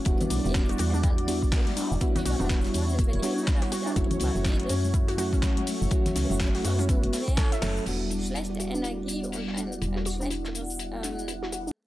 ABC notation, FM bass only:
X:1
M:4/4
L:1/16
Q:"Swing 16ths" 1/4=123
K:Edor
V:1 name="FM bass" clef=bass
E,,, z B,,, E,,,2 z E,,4- E,, E,,, z3 E,,, | z2 B,,, E,,,2 z E,,2 E,,, E,,, z6 | F,,, z C,, F,,,2 z F,,4- F,, F,,, z3 F,,, | z2 C,, F,,,2 z F,,2 F,,, F,,, z4 F,,, z |
E,,,16 | E,,,16 |]